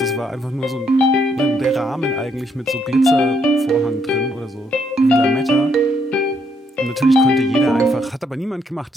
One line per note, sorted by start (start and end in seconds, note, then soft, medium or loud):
0.00 0.15 G4 medium
0.63 0.79 C5 soft
0.88 1.05 C4 medium
1.01 1.18 G5 soft
1.14 1.30 G4 medium
1.39 1.56 D4 soft
1.39 1.56 D5 soft
1.64 1.81 C5 medium
2.03 2.20 G4 medium
2.67 2.84 C5 medium
2.93 3.10 C4 medium
3.06 3.23 F5 medium
3.19 3.35 G4 medium
3.44 3.61 D4 medium
3.44 3.61 D5 soft
3.69 3.87 A#4 medium
4.09 4.25 G4 medium
4.73 4.89 C5 medium
4.97 5.15 C4 medium
5.11 5.28 F5 medium
5.24 5.41 G4 medium
5.49 5.66 D4 medium
5.49 5.66 D5 medium
5.74 5.92 A#4 medium
6.13 6.30 G4 medium
6.78 6.95 C5 medium
7.02 7.20 C4 medium
7.16 7.33 G5 medium
7.29 7.46 G4 medium
7.54 7.71 D4 medium
7.54 7.72 D5 medium
7.67 7.84 A#3 medium
7.80 7.97 C5 medium